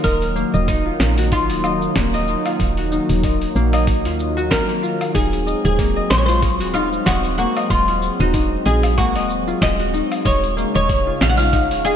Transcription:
Already playing: D#3 F#3 A#3 D#4 F#4
0.04 D#1 D#4 A#4 D#5, kick, open hi-hat, cabasa
0.22 open hi-hat
0.36 A#3, cabasa
0.54 D#1 D#5, cabasa
0.68 D#4, kick, open hi-hat, cabasa
0.85 F4
1.00 A#1, snare, cabasa
1.18 F#4, open hi-hat, cabasa
1.32 D#4 F4, kick, open hi-hat, cabasa
1.50 D#1, open hi-hat
1.64 D#5, cabasa, low woodblock
1.82 cabasa
1.96 D#1 A#3, kick, snare, open hi-hat, cabasa
2.14 D#5, open hi-hat
2.28 cabasa
2.46 F4, open hi-hat, cabasa, low woodblock
2.60 D#1, kick, open hi-hat, cabasa
2.77 F#4, open hi-hat
2.92 D#4, cabasa
3.09 D#1, open hi-hat, cabasa
3.23 D#5, kick, open hi-hat, cabasa
3.41 open hi-hat
3.55 A#1 A#3, cabasa
3.73 D#5, open hi-hat, cabasa, low woodblock
3.87 kick, open hi-hat, cabasa
4.05 D#2 F4, open hi-hat
4.20 cabasa
4.37 F#4, cabasa
4.51 C#2 A#4, kick, snare, open hi-hat, cabasa
4.68 A#3, open hi-hat
4.83 F4, cabasa
5.01 open hi-hat, cabasa, low woodblock
5.14 D#1 G#3 C4 D#4 G#4, kick, open hi-hat, cabasa
5.33 open hi-hat
5.47 D#5, cabasa
5.65 D#1 G#4, cabasa
5.79 A#3, kick, open hi-hat, cabasa
5.96 D#5
6.10 A#1 C5, snare, cabasa
6.18 C#5
6.26 F4 C5, open hi-hat, cabasa
6.42 kick, open hi-hat, cabasa
6.60 D#1 F#4, open hi-hat
6.74 D#4 F4, cabasa, low woodblock
6.93 cabasa
7.06 D#1 F#4 D#5, kick, snare, open hi-hat, cabasa
7.24 open hi-hat
7.38 A#3 F#4, cabasa
7.56 D#5, open hi-hat, cabasa, low woodblock
7.70 D#1 F4, kick, open hi-hat, cabasa
7.88 F4, open hi-hat
8.02 cabasa
8.20 D#1 D#4 F#4, cabasa
8.34 D#4, kick, open hi-hat, cabasa
8.66 A#1 G#4 D#5, cabasa
8.83 open hi-hat, cabasa, low woodblock
8.97 A#3 F#4, kick, open hi-hat, cabasa
9.16 D#1 D#5, open hi-hat
9.30 cabasa
9.47 F4, cabasa
9.62 D#1 D#5, kick, snare, open hi-hat, cabasa
9.80 F#4, open hi-hat
9.94 D#4, cabasa
10.12 open hi-hat, cabasa, low woodblock
10.25 D#1 C#3 D#4 C#5 D#5 F5, kick, open hi-hat, cabasa
10.44 open hi-hat
10.57 A#3, cabasa
10.74 D#1 C#5 D#5, cabasa
10.89 kick, open hi-hat, cabasa
11.07 F4
11.21 A#1 F5, snare, cabasa
11.29 F#5
11.37 F4 F5, open hi-hat, cabasa
11.53 D#4, kick, open hi-hat, cabasa
11.71 D#1, open hi-hat
11.85 G#4 D#5, cabasa, low woodblock

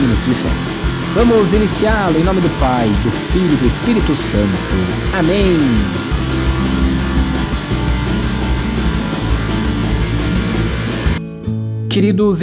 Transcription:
Already playing: A#2 F3 A#3
0.12 F1 F2 C3 F3, kick, crash
0.29 F2 C3 F3, snare
0.47 F1 F2 C3 F3, kick, crash
0.65 F1 F2 C3 F3, snare
0.83 F1 F2 C3 F3, kick, snare
1.01 F1 F2 C3 F3, snare
1.18 F1 F2 C3 F3, kick, snare
1.36 F#1 F2 C3 F3, snare
1.53 G1 G2 D3 G3, kick, splash, crash
1.71 G1 G2 D3 G3, snare
1.89 G1 G2 D3 G3, kick, crash
2.06 G1 G2 D3 G3, snare
2.24 G1 G2 D3 G3, kick, crash
2.42 G1 G2 D3 G3, snare
2.59 G1 G2 D3 G3, kick, crash
2.77 G1 G2 D3 G3, snare
2.94 G1 G2 D3 G3, kick, crash
3.12 G2 D3 G3, snare
3.30 G1 G2 D3 G3, kick, crash
3.48 G1 G2 D3 G3, snare
3.65 G1 G2 D3 G3, kick, crash
3.83 G1 G2 D3 G3, snare
4.00 G1 G2 D3 G3, kick, crash
4.18 A#1 A#2 F3 A#3, snare
4.35 A#1 A#2 F3 A#3, kick, crash
4.53 A#1 A#2 F3 A#3, snare
4.70 A#1 A#2 F3 A#3, kick, crash
4.89 A#1 A#2 F3 A#3, snare
5.05 A#1 A#2 F3 A#3, kick, crash
5.23 A#1 A#2 F3 A#3, snare
5.41 A#1 A#2 F3 A#3, kick, crash
5.58 G1 A#2 F3 A#3, snare
5.76 F1 F2 C3 F3, kick, crash
5.94 F2 C3 F3, snare
6.11 F1 F2 C3 F3, kick, crash
6.29 F1 F2 C3 F3, snare
6.47 F1 F2 C3 F3, kick, crash
6.64 F1 F2 C3 F3, snare
6.81 F1 F2 C3 F3, kick, snare
6.99 F1 F2 C3 F3, floor tom
7.16 G1 G2 D3 G3, kick, crash
7.33 G1 G2 D3 G3, snare
7.44 kick
7.52 G1 G2 D3 G3, kick, crash
7.69 G1 G2 D3 G3, snare
7.88 G1 G2 D3 G3, kick, crash
8.06 G1 G2 D3 G3, snare
8.23 G1 G2 D3 G3, kick, crash
8.41 G1 G2 D3 G3, snare
8.50 kick
8.58 G1 G2 D3 G3, kick, crash
8.76 G1 G2 D3 G3, snare
8.85 kick
8.94 G1 G2 D3 G3, kick, crash
9.12 G1 G2 D3 G3, snare
9.29 D2 G2 D3 G3, kick, crash
9.48 G1 G2 D3 G3, snare
9.65 G1 G2 D3 G3, kick, crash
9.82 G1 G2 D3 G3, snare
9.91 kick
10.00 A#1 A#2 F3 A#3, kick, crash
10.18 A#1 A#2 F3 A#3, snare
10.27 kick
10.35 A#1 A#2 F3 A#3, kick, crash
10.53 A#1 A#2 F3 A#3, snare
10.71 A#1 A#2 F3 A#3, kick, crash
10.88 A#1 A#2 F3 A#3, snare
11.06 A#1 A#2 F3 A#3, kick, crash

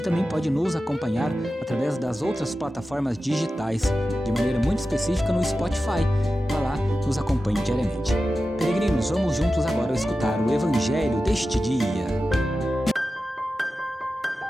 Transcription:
Already playing: B4
0.10 A2 E3 A3 C4 E4 B4
0.36 A2 E3 A3
0.49 A2 E3 A3
0.63 A2 E3 A3 A4
0.75 A2 E3 A3
0.91 B4
1.02 A2 E3 A3
1.15 A2 E3 A3 C4 E4 B4
1.42 G3 C4 C5
1.55 G3 C4
1.70 G3 C4 E4 C5
1.95 G3 C4
2.09 G3 C4
2.23 G3 C4 E4 C5
2.49 G3 C4
2.63 G3 C4
2.77 G3 C4
2.90 G3 C4
3.16 G3 C4
3.30 G3 C4 E4 C5
3.56 G3
3.69 G3 C4
3.81 G1 G3 B3 D4 G4 B4 D5, kick, shaker
3.86 B4
4.09 G3 D4 G4 B4, shaker
4.36 G3 D4 G4 B4 D5, cross-stick, shaker
4.62 G1 G3 D4 G4 B4, kick, shaker
4.76 D4 G4 B4, shaker
4.90 D5, shaker
5.03 D4 G4 B4
5.17 G1 E5, kick, shaker
5.42 G3 D4 G4 B4, cross-stick, shaker
5.55 D4 G4 B4
5.68 D2 G3 D4 G4 B4 D5, shaker
5.82 D4 G4 B4, shaker
5.94 G1 G3 B3 D4 G4 B4 D5, shaker
6.23 G3 D4 G4 B4, shaker
6.49 G3 D4 G4 B4, cross-stick, shaker
6.75 G1 G3 D4 G4 B4, shaker
6.88 D4 G4 B4
7.02 shaker
7.15 D4 G4 B4
7.29 G1, kick, shaker
7.55 G3 D4 G4 B4, cross-stick, shaker
7.68 D4 G4 B4
7.81 A1 G3 D4 G4 B4, shaker
7.95 D4 G4 B4
8.06 D2 D3 A3 D4 F4, kick, shaker
8.10 F4 A4 C5 D5
8.34 A3 D4 F4 A4, shaker
8.60 D3 A3 D4 F4 A4 D5, cross-stick, shaker
8.87 D2 A3 D4 F4 A4, kick, shaker
9.01 D4 F4 A4, shaker
9.14 D5, shaker
9.27 D4 F4 A4
9.41 D2 E5, kick, shaker
9.67 D3 A3 D4 F4 A4, cross-stick, shaker
9.81 D4 F4 A4
9.93 A1 A3 D4 F4 A4 D5, shaker
10.07 D4 F4 A4, shaker
10.19 D2 D3 A3 D4 F4 A4, shaker
10.23 A4
10.46 A3 D4 F4 A4, shaker
10.61 shaker
10.73 D3 A3 D4 F4 A4, cross-stick, shaker
11.00 D2 A3 D4 F4 A4, shaker
11.13 D4 F4 A4
11.27 kick, shaker
11.39 D4 F4 A4
11.54 D2, kick, shaker
11.79 D3 A3 D4 F4 A4, cross-stick, shaker
11.92 D4 F4 A4
12.05 G1 A3 D4 F4 A4, shaker
12.19 D4 F4 A4
12.31 C2 C3 E3 G3 C4 E4 C5, kick, shaker
12.35 C5
12.59 G3 C4 E4 C5, shaker
12.86 C3 E3 G3 C4 E4 C5, snare, shaker

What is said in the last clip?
também pode nos acompanhar através das outras plataformas digitais, de maneira muito específica no Spotify. Vá lá, nos acompanhe diariamente. Peregrinos, vamos juntos agora escutar o Evangelho deste dia.